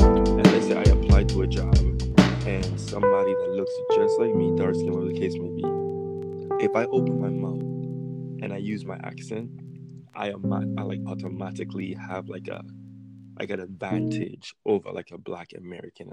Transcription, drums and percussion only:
0.26 closed hi-hat
0.45 snare, closed hi-hat
0.71 closed hi-hat
0.85 kick, closed hi-hat
1.09 kick, closed hi-hat
1.29 closed hi-hat
1.57 closed hi-hat
1.73 kick, closed hi-hat
2.00 closed hi-hat
2.18 snare, closed hi-hat
2.41 closed hi-hat
2.63 closed hi-hat
2.88 closed hi-hat

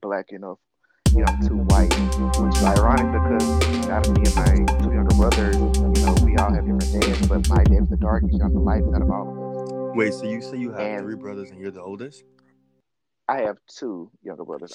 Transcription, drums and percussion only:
1.06 kick, closed hi-hat
1.27 closed hi-hat, low woodblock
1.70 kick, open hi-hat
1.91 snare, closed hi-hat, low woodblock
2.12 closed hi-hat
2.34 closed hi-hat
2.55 open hi-hat
2.67 low woodblock
2.76 kick, closed hi-hat
2.97 closed hi-hat, low woodblock
3.40 open hi-hat
3.61 snare, closed hi-hat
3.73 snare
3.83 closed hi-hat
4.04 closed hi-hat
4.16 kick
4.25 open hi-hat
4.37 low woodblock
4.46 kick, closed hi-hat, low conga
4.68 closed hi-hat, high bongo, low woodblock
4.79 high bongo
5.10 kick, open hi-hat, high conga
5.22 high bongo
5.32 snare, closed hi-hat, low woodblock
5.53 closed hi-hat, high conga
5.74 closed hi-hat
5.95 open hi-hat, high bongo, high conga
6.07 low woodblock
6.17 kick, closed hi-hat
6.38 closed hi-hat, low woodblock
6.81 open hi-hat
7.02 snare, closed hi-hat
7.14 snare
7.23 kick, closed hi-hat
7.44 closed hi-hat
7.56 kick
7.66 kick

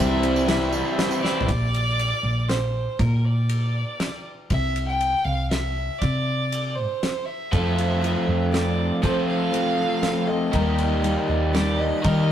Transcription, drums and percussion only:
0.23 ride
0.36 tambourine
0.48 snare, ride, tambourine
0.61 tambourine
0.72 tambourine
0.85 tambourine
0.99 snare, ride
1.11 tambourine
1.24 snare, tambourine
1.41 floor tom
1.49 kick, ride
1.74 ride
1.99 ride
2.49 snare, ride
2.99 kick, ride
3.49 ride
4.00 snare, ride
4.50 kick, ride
4.76 ride
5.01 ride
5.51 snare, ride
6.02 kick, ride
6.52 ride
7.03 snare, ride
7.53 kick, ride
7.78 ride
8.04 ride
8.54 snare, ride
9.03 kick, ride
9.54 ride
10.03 snare, ride
10.53 kick, ride
10.78 ride
11.04 ride
11.55 snare, ride
12.04 kick, ride

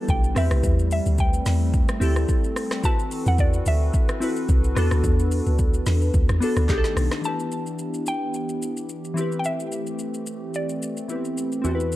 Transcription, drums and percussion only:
0.08 kick, shaker
0.24 shaker
0.36 cross-stick, open hi-hat, shaker
0.51 cross-stick, shaker
0.64 kick, shaker
0.79 shaker
0.91 open hi-hat, shaker
1.06 shaker
1.18 kick, shaker
1.33 shaker
1.46 snare, open hi-hat, shaker
1.73 kick, shaker
1.89 cross-stick, shaker
2.02 open hi-hat, shaker
2.16 cross-stick, shaker
2.29 kick, shaker
2.44 shaker
2.56 cross-stick, open hi-hat, shaker
2.71 cross-stick, snare, shaker
2.84 kick, shaker
2.99 shaker
3.11 open hi-hat, shaker
3.26 shaker
3.38 kick, shaker
3.54 shaker
3.66 open hi-hat, shaker
3.94 kick, shaker
4.09 cross-stick, shaker
4.22 open hi-hat, shaker
4.36 shaker
4.49 kick, shaker
4.64 shaker
4.76 cross-stick, open hi-hat, shaker
4.91 cross-stick, shaker
5.04 kick, shaker
5.19 shaker
5.31 open hi-hat, shaker
5.46 shaker
5.59 kick, shaker
5.74 shaker
5.86 snare, open hi-hat, shaker
6.02 shaker
6.14 kick, shaker
6.29 cross-stick, shaker
6.42 open hi-hat, shaker
6.57 cross-stick, shaker
6.69 kick, clap, shaker
6.84 snare, shaker
6.97 cross-stick, open hi-hat, shaker
7.12 cross-stick, snare, shaker
7.24 shaker
7.40 shaker
7.52 shaker
7.66 shaker
7.79 shaker
7.94 shaker
8.06 shaker
8.34 shaker
8.49 shaker
8.62 shaker
8.77 shaker
8.89 shaker
9.05 shaker
9.17 shaker
9.32 shaker
9.44 shaker
9.60 shaker
9.72 shaker
9.87 shaker
9.99 shaker
10.14 shaker
10.27 shaker
10.54 shaker
10.69 shaker
10.82 shaker
10.97 shaker
11.09 shaker
11.25 shaker
11.38 shaker
11.52 shaker
11.65 shaker
11.80 shaker
11.92 shaker

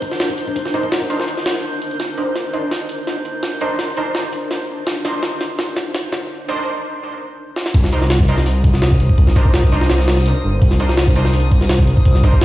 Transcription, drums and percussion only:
0.02 kick, closed hi-hat
0.12 snare
0.20 snare, closed hi-hat
0.29 kick
0.38 closed hi-hat
0.47 kick
0.56 kick, closed hi-hat
0.65 snare
0.74 kick, closed hi-hat
0.83 kick
0.92 snare, closed hi-hat
1.01 kick
1.10 closed hi-hat
1.20 snare
1.28 closed hi-hat
1.37 snare
1.46 snare, closed hi-hat
1.55 snare
1.82 closed hi-hat
1.91 closed hi-hat
2.00 snare, closed hi-hat
2.18 closed hi-hat
2.35 snare, closed hi-hat
2.54 closed hi-hat
2.71 snare, open hi-hat
2.89 closed hi-hat
3.07 snare, closed hi-hat
3.25 closed hi-hat
3.43 snare, closed hi-hat
3.61 closed hi-hat
3.79 snare, closed hi-hat
3.97 closed hi-hat
4.15 snare, closed hi-hat
4.33 closed hi-hat
4.51 snare, closed hi-hat
4.87 snare, closed hi-hat
5.05 snare, closed hi-hat
5.23 snare, closed hi-hat
5.41 snare, closed hi-hat
5.59 snare, open hi-hat
5.76 snare, closed hi-hat
5.95 snare, closed hi-hat
6.12 snare, closed hi-hat
7.56 snare
7.66 snare
7.74 kick, closed hi-hat, crash
7.84 snare
7.92 closed hi-hat
8.02 snare
8.10 snare, closed hi-hat
8.20 kick
8.28 closed hi-hat
8.38 snare
8.46 open hi-hat
8.64 kick, closed hi-hat
8.74 snare
8.82 snare, closed hi-hat
8.92 kick
9.00 closed hi-hat
9.09 kick
9.18 kick, closed hi-hat
9.27 snare
9.36 kick, closed hi-hat
9.45 kick
9.54 snare, closed hi-hat
9.63 kick
9.72 closed hi-hat
9.81 snare
9.90 snare, closed hi-hat
9.99 snare
10.08 snare, closed hi-hat
10.17 snare
10.26 closed hi-hat
10.62 kick, closed hi-hat
10.71 snare
10.80 closed hi-hat
10.89 snare
10.97 snare, closed hi-hat
11.07 kick
11.15 closed hi-hat
11.25 snare
11.33 open hi-hat
11.51 kick, closed hi-hat
11.61 snare
11.69 snare, closed hi-hat
11.79 kick
11.87 closed hi-hat
11.97 kick
12.05 kick, closed hi-hat
12.15 snare
12.23 kick, closed hi-hat
12.33 kick
12.41 snare, closed hi-hat

